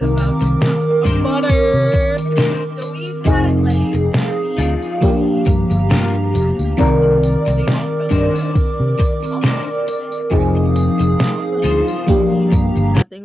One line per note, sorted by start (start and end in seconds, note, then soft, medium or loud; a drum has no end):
0.00 0.29 C2 loud
0.00 3.17 D#3 medium
0.00 3.18 C4 medium
0.00 3.19 A#4 loud
0.00 3.23 A#4 medium
0.00 3.23 D6 medium
0.18 closed hi-hat medium
0.18 tambourine medium
0.41 0.55 C2 medium
0.41 muted clean electric guitar stroke medium
0.41 tambourine soft
0.61 muted clean electric guitar stroke soft
0.61 snare loud
0.61 closed hi-hat medium
0.61 tambourine soft
1.05 1.22 G2 medium
1.05 1.49 D4 medium
1.05 1.49 D#4 medium
1.05 1.50 A#4 medium
1.05 1.50 C5 medium
1.05 kick medium
1.05 closed hi-hat medium
1.05 tambourine medium
1.30 tambourine soft
1.49 kick loud
1.49 closed hi-hat medium
1.49 tambourine soft
1.74 1.87 C3 medium
1.93 muted clean electric guitar stroke loud
1.93 kick loud
1.93 closed hi-hat medium
1.93 tambourine medium
2.17 muted clean electric guitar stroke soft
2.17 closed hi-hat soft
2.17 tambourine soft
2.37 2.61 D4 medium
2.37 2.62 D#4 medium
2.37 2.62 A#4 medium
2.37 2.62 C5 loud
2.37 snare loud
2.37 closed hi-hat medium
2.37 tambourine soft
2.81 muted clean electric guitar stroke soft
2.81 closed hi-hat medium
2.81 tambourine medium
3.06 tambourine soft
3.25 3.82 F1 loud
3.25 4.94 F3 medium
3.25 4.94 C4 medium
3.25 4.95 D#4 medium
3.25 5.01 G#4 medium
3.25 4.95 G#4 medium
3.25 6.75 F5 medium
3.25 muted clean electric guitar stroke loud
3.25 kick loud
3.25 closed hi-hat medium
3.25 tambourine soft
3.49 muted clean electric guitar stroke soft
3.70 closed hi-hat medium
3.70 tambourine medium
3.93 4.08 F1 medium
3.93 muted clean electric guitar stroke medium
3.93 tambourine soft
4.14 muted clean electric guitar stroke soft
4.14 snare loud
4.14 closed hi-hat medium
4.14 tambourine soft
4.58 4.75 D2 medium
4.58 5.02 D#4 medium
4.58 5.03 F4 medium
4.58 5.03 G#4 medium
4.58 5.03 D5 medium
4.58 closed hi-hat medium
4.58 tambourine medium
4.83 tambourine soft
5.01 6.70 F3 medium
5.01 6.71 A#3 medium
5.01 6.71 D4 medium
5.01 6.77 G4 medium
5.01 6.72 G4 medium
5.01 6.77 A#5 medium
5.01 kick loud
5.01 closed hi-hat medium
5.01 tambourine soft
5.46 5.63 G2 medium
5.46 muted clean electric guitar stroke loud
5.46 kick loud
5.46 closed hi-hat medium
5.46 tambourine medium
5.70 5.92 G1 medium
5.70 muted clean electric guitar stroke soft
5.70 tambourine soft
5.90 6.37 G2 medium
5.90 6.14 D4 medium
5.90 6.15 F4 medium
5.90 6.15 G4 medium
5.90 6.15 A#4 loud
5.90 snare loud
5.90 closed hi-hat medium
5.90 tambourine soft
6.34 6.51 F1 medium
6.34 muted clean electric guitar stroke soft
6.34 closed hi-hat medium
6.34 tambourine medium
6.59 6.73 D2 medium
6.59 tambourine soft
6.77 7.35 C2 loud
6.77 10.23 D#3 loud
6.77 10.24 C4 medium
6.77 10.28 A#4 medium
6.77 10.25 A#4 loud
6.77 10.24 D5 medium
6.77 10.28 D6 loud
6.77 muted clean electric guitar stroke loud
6.77 kick loud
6.77 closed hi-hat medium
6.77 tambourine soft
7.02 muted clean electric guitar stroke soft
7.23 closed hi-hat medium
7.23 tambourine medium
7.46 7.61 C2 medium
7.46 muted clean electric guitar stroke medium
7.46 tambourine soft
7.66 muted clean electric guitar stroke soft
7.66 snare loud
7.66 closed hi-hat medium
7.66 tambourine soft
8.10 8.28 G2 medium
8.10 8.55 D4 medium
8.10 8.55 D#4 medium
8.10 8.55 A#4 medium
8.10 8.56 C5 loud
8.10 kick medium
8.10 closed hi-hat medium
8.10 tambourine medium
8.36 tambourine soft
8.55 kick loud
8.55 closed hi-hat medium
8.55 tambourine soft
8.80 8.93 C3 medium
8.99 muted clean electric guitar stroke loud
8.99 kick loud
8.99 closed hi-hat medium
8.99 tambourine medium
9.23 muted clean electric guitar stroke soft
9.23 tambourine soft
9.43 9.67 D4 medium
9.43 9.67 D#4 medium
9.43 9.68 A#4 medium
9.43 9.68 C5 loud
9.43 snare loud
9.43 closed hi-hat medium
9.43 tambourine soft
9.87 muted clean electric guitar stroke soft
9.87 closed hi-hat medium
9.87 tambourine medium
10.12 tambourine soft
10.30 10.88 F1 loud
10.30 12.00 F3 medium
10.30 12.00 C4 medium
10.30 12.01 D#4 medium
10.30 12.06 G#4 medium
10.30 12.01 G#4 medium
10.30 13.03 F5 medium
10.30 12.06 D#6 medium
10.30 muted clean electric guitar stroke loud
10.30 kick loud
10.30 closed hi-hat medium
10.30 tambourine soft
10.55 muted clean electric guitar stroke soft
10.76 closed hi-hat medium
10.76 tambourine medium
10.99 11.14 F1 medium
10.99 muted clean electric guitar stroke medium
10.99 tambourine soft
11.19 muted clean electric guitar stroke soft
11.19 snare loud
11.19 closed hi-hat medium
11.19 tambourine soft
11.63 11.81 D2 medium
11.63 12.08 D#4 medium
11.63 12.08 F4 medium
11.63 12.08 G#4 medium
11.63 12.09 C5 loud
11.63 closed hi-hat medium
11.63 tambourine medium
11.88 tambourine soft
12.06 13.03 F3 medium
12.06 13.03 A#3 medium
12.06 13.03 D4 medium
12.06 13.03 G4 medium
12.06 13.03 A#5 loud
12.06 kick loud
12.06 closed hi-hat medium
12.06 tambourine soft
12.52 12.69 G2 medium
12.52 muted clean electric guitar stroke loud
12.52 kick loud
12.52 closed hi-hat medium
12.52 tambourine medium
12.76 12.98 G1 loud
12.76 muted clean electric guitar stroke soft
12.76 tambourine soft
12.96 13.03 G2 medium
12.96 13.03 D4 medium
12.96 13.03 F4 medium
12.96 13.03 G4 medium
12.96 13.03 A#4 loud
12.96 snare loud
12.96 closed hi-hat medium
12.96 tambourine soft